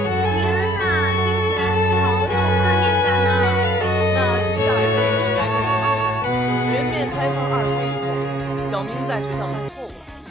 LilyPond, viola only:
\new Staff \with { instrumentName = "Viola" } { \time 3/4 \key fis \minor \tempo 4 = 77 a'4 a'2 | b'2 a'8 gis'8 | a'8 b'8 cis''4 b'8 a'8 | gis'2~ gis'8 r8 | }